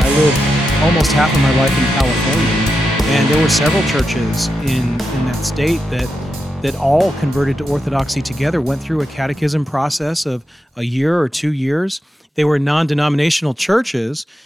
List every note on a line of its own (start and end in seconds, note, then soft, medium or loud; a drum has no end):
0.01 0.23 C#2 loud
0.01 0.67 C#3 loud
0.01 0.67 F3 loud
0.01 0.37 G#3 loud
0.01 0.36 C#4 loud
0.01 0.34 F4 loud
0.01 kick loud
0.01 crash loud
0.35 0.57 C#2 medium
0.35 1.02 G#3 medium
0.35 1.03 C#4 medium
0.35 1.01 F4 medium
0.35 ride medium
0.68 0.90 G#1 loud
0.68 ride medium
1.00 1.23 C#2 medium
1.00 1.68 C#3 medium
1.00 1.33 F3 medium
1.00 1.34 G#3 medium
1.00 1.34 C#4 medium
1.00 1.35 F4 medium
1.00 kick medium
1.00 snare loud
1.00 ride loud
1.34 1.56 C#2 medium
1.34 1.98 F3 medium
1.34 1.68 G#3 medium
1.34 1.68 C#4 medium
1.34 1.66 F4 loud
1.34 ride medium
1.67 1.89 B1 medium
1.67 1.99 G#3 medium
1.67 2.02 C#4 medium
1.67 1.98 F4 medium
1.67 ride medium
2.00 2.22 A1 loud
2.00 2.66 A2 loud
2.00 2.67 E3 medium
2.00 2.35 A3 loud
2.00 2.34 C#4 loud
2.00 2.33 E4 loud
2.00 kick loud
2.00 ride loud
2.33 2.55 A1 loud
2.33 2.99 A3 medium
2.33 2.99 C#4 medium
2.33 2.98 E4 medium
2.33 ride medium
2.66 2.88 A1 loud
2.66 ride medium
2.99 3.21 A2 medium
2.99 3.67 A2 medium
2.99 3.32 E3 medium
2.99 3.32 A3 medium
2.99 3.33 C#4 medium
2.99 3.34 E4 medium
2.99 kick medium
2.99 snare loud
2.99 ride loud
3.33 3.55 A1 medium
3.33 3.97 E3 medium
3.33 3.68 A3 medium
3.33 3.66 C#4 medium
3.33 3.66 E4 medium
3.33 ride medium
3.66 3.88 D2 medium
3.66 3.98 A3 medium
3.66 3.98 C#4 medium
3.66 3.98 E4 medium
3.66 ride medium
3.99 4.58 A1 medium
3.99 kick loud
3.99 closed hi-hat medium
4.33 closed hi-hat medium
4.66 4.95 A1 medium
4.66 closed hi-hat medium
4.99 5.28 A1 medium
4.99 snare loud
4.99 closed hi-hat medium
5.33 5.91 G#1 medium
5.33 closed hi-hat medium
5.67 closed hi-hat medium
5.99 6.58 F#1 medium
5.99 kick loud
5.99 closed hi-hat medium
6.34 closed hi-hat medium
6.67 7.25 F#1 medium
6.67 closed hi-hat medium
7.00 snare loud
7.00 closed hi-hat medium
7.32 7.62 F#1 medium
7.32 closed hi-hat medium
7.67 7.96 B1 medium
7.67 closed hi-hat medium
7.99 8.59 C#2 medium
7.99 kick loud
7.99 closed hi-hat medium
8.32 closed hi-hat medium
8.66 8.96 C#2 medium
8.66 closed hi-hat medium
9.00 9.30 C#2 medium
9.00 snare loud
9.00 closed hi-hat medium
9.34 9.93 F2 medium
9.34 closed hi-hat soft
9.67 closed hi-hat medium
10.01 10.60 E1 medium
10.01 kick medium
10.01 closed hi-hat medium
10.35 closed hi-hat medium
10.67 11.27 E1 medium
10.67 closed hi-hat medium
11.01 snare loud
11.01 closed hi-hat medium
11.34 11.64 E1 medium
11.34 closed hi-hat medium
11.67 11.98 E1 medium
11.67 closed hi-hat medium